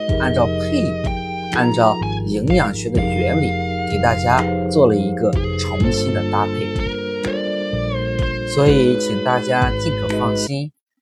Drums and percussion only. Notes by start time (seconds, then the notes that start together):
0.09 kick, closed hi-hat
1.04 kick, closed hi-hat
1.52 finger snap, closed hi-hat
2.47 kick, closed hi-hat
2.95 kick, closed hi-hat
3.90 closed hi-hat
4.38 finger snap, closed hi-hat
5.33 kick, closed hi-hat
5.80 kick, closed hi-hat
6.76 kick, closed hi-hat
7.24 finger snap, closed hi-hat
8.19 kick, closed hi-hat
8.66 kick, closed hi-hat
9.62 kick, closed hi-hat
10.09 finger snap, closed hi-hat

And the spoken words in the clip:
按照配比、按照营养学的原理给大家做了一个重新的搭配。所以，请大家尽可放心，